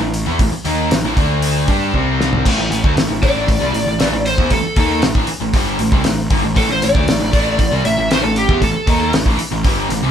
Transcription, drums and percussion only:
0.14 open hi-hat
0.39 kick, open hi-hat
0.65 open hi-hat
0.91 snare, open hi-hat
1.17 kick, open hi-hat
1.42 open hi-hat
1.68 kick, open hi-hat
1.94 kick
2.20 snare
2.33 floor tom
2.46 kick, crash
2.72 open hi-hat
2.84 kick
2.97 snare, open hi-hat
3.23 kick, open hi-hat
3.48 kick, open hi-hat
3.74 open hi-hat
4.00 snare, open hi-hat
4.26 open hi-hat
4.38 kick
4.51 kick, open hi-hat
4.76 kick, open hi-hat
5.02 snare, open hi-hat
5.15 kick
5.27 open hi-hat
5.54 kick, open hi-hat
5.79 open hi-hat
5.92 kick
6.04 snare, open hi-hat
6.30 kick, open hi-hat
6.56 kick, open hi-hat
6.82 open hi-hat
6.95 kick
7.08 snare, open hi-hat
7.33 kick, open hi-hat
7.59 kick, open hi-hat
7.85 open hi-hat
8.11 snare, open hi-hat
8.36 open hi-hat
8.49 kick
8.62 kick, open hi-hat
8.87 kick, open hi-hat
9.13 snare, open hi-hat
9.26 kick
9.39 open hi-hat
9.64 kick, open hi-hat
9.90 open hi-hat

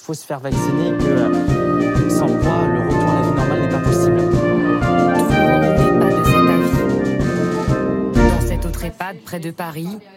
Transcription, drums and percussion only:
0.52 concert bass drum, snare, crash
0.99 concert bass drum, snare
1.16 snare
1.32 snare
1.48 concert bass drum, snare
1.80 snare
1.95 concert bass drum, snare
2.27 snare
2.42 concert bass drum, snare
2.90 concert bass drum, snare
3.06 snare
3.22 snare
3.38 concert bass drum, snare
3.70 snare
3.86 concert bass drum, snare
4.18 snare
4.33 concert bass drum, snare, crash
4.82 concert bass drum, snare
4.98 snare
5.14 snare
5.30 concert bass drum, snare
5.61 snare
5.77 concert bass drum, snare
6.09 snare
6.25 concert bass drum, snare
6.73 concert bass drum, snare
6.88 snare
7.04 snare
7.19 concert bass drum, snare
7.68 concert bass drum, snare
8.15 concert bass drum, snare, crash

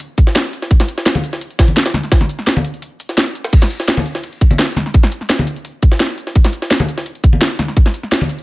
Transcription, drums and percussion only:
0.00 closed hi-hat
0.18 kick, closed hi-hat, cabasa
0.27 snare
0.35 snare, closed hi-hat
0.45 closed hi-hat, cabasa
0.53 closed hi-hat, cabasa
0.62 snare
0.71 kick, closed hi-hat
0.80 snare
0.88 closed hi-hat, cabasa
0.98 snare
1.06 snare, closed hi-hat
1.15 closed hi-hat, high conga
1.24 closed hi-hat, cabasa
1.33 snare
1.41 closed hi-hat
1.51 closed hi-hat
1.59 kick, snare, closed hi-hat, cabasa
1.68 high conga
1.76 snare, closed hi-hat
1.86 snare, closed hi-hat, cabasa
1.94 snare, closed hi-hat, high conga, cabasa
2.03 snare, closed hi-hat
2.12 kick, snare, closed hi-hat
2.21 snare, high conga
2.29 closed hi-hat, cabasa
2.39 snare
2.47 snare, closed hi-hat
2.56 closed hi-hat, high conga
2.65 closed hi-hat, cabasa
2.74 closed hi-hat
2.82 closed hi-hat
3.00 closed hi-hat, cabasa
3.09 snare, closed hi-hat
3.18 snare, closed hi-hat
3.27 closed hi-hat, cabasa
3.35 closed hi-hat, cabasa
3.44 snare, cabasa
3.53 kick, closed hi-hat, crash
3.62 snare
3.70 closed hi-hat, cabasa
3.80 snare
3.88 snare, closed hi-hat
3.97 closed hi-hat, high conga
4.06 closed hi-hat, cabasa
4.15 snare
4.23 closed hi-hat
4.33 closed hi-hat
4.41 kick, closed hi-hat, cabasa
4.51 high conga
4.59 snare, closed hi-hat, open hi-hat
4.68 closed hi-hat, cabasa
4.76 snare, closed hi-hat, high conga, cabasa
4.86 snare
4.94 kick, closed hi-hat
5.03 snare
5.12 closed hi-hat, cabasa
5.21 snare
5.30 snare, closed hi-hat
5.39 closed hi-hat, high conga
5.47 closed hi-hat, cabasa
5.56 closed hi-hat
5.65 closed hi-hat
5.82 kick, closed hi-hat, cabasa
5.92 snare
6.00 snare, closed hi-hat
6.10 closed hi-hat, cabasa
6.18 closed hi-hat, cabasa
6.27 snare
6.35 kick, closed hi-hat
6.45 snare
6.53 closed hi-hat, cabasa
6.62 snare
6.71 snare, closed hi-hat
6.80 closed hi-hat, high conga
6.88 closed hi-hat, cabasa
6.98 snare
7.06 closed hi-hat
7.15 closed hi-hat
7.24 kick, closed hi-hat, cabasa
7.33 high conga
7.41 snare, closed hi-hat, open hi-hat
7.51 closed hi-hat, cabasa
7.59 snare, closed hi-hat, high conga, cabasa
7.68 snare
7.77 kick, closed hi-hat
7.86 snare
7.94 closed hi-hat, cabasa
8.03 snare
8.12 snare, closed hi-hat
8.21 closed hi-hat, high conga
8.29 closed hi-hat, cabasa
8.39 closed hi-hat

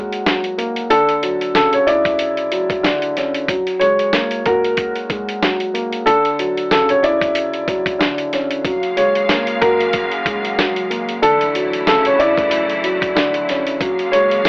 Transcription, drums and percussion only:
0.12 closed hi-hat
0.26 snare, closed hi-hat
0.44 closed hi-hat
0.59 closed hi-hat
0.76 closed hi-hat
0.90 closed hi-hat
1.09 closed hi-hat
1.23 closed hi-hat
1.41 closed hi-hat
1.55 snare, closed hi-hat
1.73 closed hi-hat
1.88 closed hi-hat
2.05 kick, closed hi-hat
2.19 closed hi-hat
2.37 closed hi-hat
2.52 closed hi-hat
2.70 kick, closed hi-hat
2.84 snare, closed hi-hat
3.02 closed hi-hat
3.17 snare, closed hi-hat
3.34 closed hi-hat
3.48 kick, closed hi-hat
3.67 closed hi-hat
3.81 closed hi-hat
3.99 closed hi-hat
4.13 snare, closed hi-hat
4.31 closed hi-hat
4.46 kick, closed hi-hat
4.64 closed hi-hat
4.77 kick, closed hi-hat
4.95 closed hi-hat
5.10 kick, closed hi-hat
5.29 closed hi-hat
5.43 snare, closed hi-hat
5.60 closed hi-hat
5.75 closed hi-hat
5.93 closed hi-hat
6.07 closed hi-hat
6.25 closed hi-hat
6.39 closed hi-hat
6.57 closed hi-hat
6.71 snare, closed hi-hat
6.89 closed hi-hat
7.04 closed hi-hat
7.21 kick, closed hi-hat
7.35 closed hi-hat
7.54 closed hi-hat
7.68 kick, closed hi-hat
7.86 kick, closed hi-hat
8.01 snare, closed hi-hat
8.18 closed hi-hat
8.33 snare, closed hi-hat
8.51 closed hi-hat
8.65 kick, closed hi-hat
8.83 closed hi-hat
8.97 closed hi-hat
9.15 closed hi-hat
9.29 snare, closed hi-hat
9.47 closed hi-hat
9.62 kick, closed hi-hat
9.81 closed hi-hat
9.93 kick, closed hi-hat
10.12 closed hi-hat
10.26 kick, closed hi-hat
10.45 closed hi-hat
10.59 snare, closed hi-hat
10.76 closed hi-hat
10.91 closed hi-hat
11.09 closed hi-hat
11.23 closed hi-hat
11.41 closed hi-hat
11.55 closed hi-hat
11.73 closed hi-hat
11.87 snare, closed hi-hat
12.05 closed hi-hat
12.20 closed hi-hat
12.37 kick, closed hi-hat
12.51 closed hi-hat
12.70 closed hi-hat
12.84 closed hi-hat
13.02 kick, closed hi-hat
13.17 snare, closed hi-hat
13.34 closed hi-hat
13.49 snare, closed hi-hat
13.67 closed hi-hat
13.81 kick, closed hi-hat
13.99 closed hi-hat
14.13 closed hi-hat
14.31 closed hi-hat
14.45 snare

